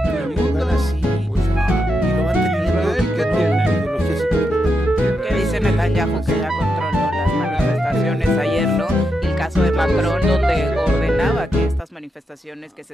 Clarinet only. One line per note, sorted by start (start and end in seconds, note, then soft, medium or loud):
0.00 0.34 E5 medium
1.56 1.71 G#5 medium
1.70 1.91 F#5 medium
1.90 2.04 E5 medium
2.03 2.22 D#5 medium
2.21 2.37 E5 loud
2.35 2.55 F#5 loud
2.54 2.66 D#5 medium
2.65 2.85 E5 medium
2.86 3.02 G#4 medium
3.00 3.21 B4 medium
3.19 3.35 D#5 medium
3.34 3.54 E5 medium
3.52 3.68 F#5 loud
3.66 3.85 D#5 medium
3.86 4.03 D5 medium
4.01 4.19 C#5 medium
4.19 4.36 B4 medium
4.34 4.51 A#4 medium
4.51 4.67 A4 medium
4.66 4.84 G#4 medium
4.86 5.00 A4 medium
4.99 5.17 B4 medium
5.18 5.30 C5 medium
5.33 5.62 C#5 medium
6.50 6.64 B5 loud
6.63 6.80 A5 medium
6.81 6.96 B5 loud
6.94 7.12 A5 loud
7.12 7.27 A#5 loud
7.25 7.46 B5 medium
7.44 7.61 G5 loud
7.60 7.80 D#5 medium
7.78 7.93 F5 medium
7.91 8.11 E5 medium
8.12 8.26 G4 soft
8.25 8.44 B4 loud
8.44 8.61 D5 loud
8.59 8.78 E5 loud
8.78 8.95 D5 medium
8.93 9.11 C5 medium
9.12 9.25 B4 medium
9.24 9.43 C#5 medium
9.44 9.59 F#4 medium
9.58 9.76 A4 medium
9.78 9.94 C#5 loud
9.92 10.09 C5 medium
10.10 10.26 C#5 medium
10.24 10.42 D#5 medium
10.43 10.59 F5 loud
10.57 10.75 E5 medium
10.76 10.90 D5 loud
10.88 11.07 C#5 loud
11.09 11.38 B4 medium